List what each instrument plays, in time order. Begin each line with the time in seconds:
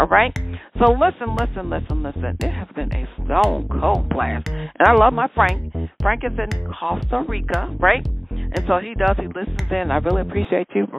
0.11 analog synth bass F1
0.36 analog synth bass F2, finger snap, kick
0.75 analog synth bass F1
0.87 analog synth bass F2, kick
1.01 analog synth bass F2
1.27 analog synth bass F1
1.39 analog synth bass F1, finger snap, kick
1.64 analog synth bass E1
1.90 analog synth bass F1, kick
2.16 analog synth bass F1
2.41 analog synth bass F2, finger snap, kick
2.80 analog synth bass F1
2.92 kick
3.18 analog synth bass F1
3.44 finger snap, kick
3.57 analog synth bass G#1
3.69 analog synth bass C#2
3.83 analog synth bass D2
3.95 analog synth bass D#2, kick
4.21 analog synth bass D#2
4.46 analog synth bass D#3, finger snap, kick
4.85 analog synth bass D#2, finger snap
4.97 analog synth bass D#3, kick
5.11 analog synth bass D#3
5.37 analog synth bass D#2
5.49 analog synth bass D#2, finger snap, kick
5.75 analog synth bass E2
6.00 analog synth bass F1, kick
6.26 analog synth bass F1
6.51 analog synth bass F2, finger snap, kick
6.91 analog synth bass F1
7.03 kick
7.28 analog synth bass F1
7.54 finger snap, kick
7.68 analog synth bass G#1
7.80 analog synth bass D#1
7.93 analog synth bass E1
8.05 analog synth bass F1, kick
8.31 analog synth bass F1
8.57 analog synth bass F2, finger snap, kick
8.96 analog synth bass F1
9.08 analog synth bass F2, kick
9.22 analog synth bass F2
9.47 analog synth bass F1
9.59 analog synth bass F1, finger snap, kick
9.85 analog synth bass E1
10.11 analog synth bass F2, kick
10.36 analog synth bass F2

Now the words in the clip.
All right. So listen, listen, listen, listen. It has been a stone cold blast, and I love my Frank. Frank is in Costa Rica, right? And so he does. He listens in. I really appreciate you.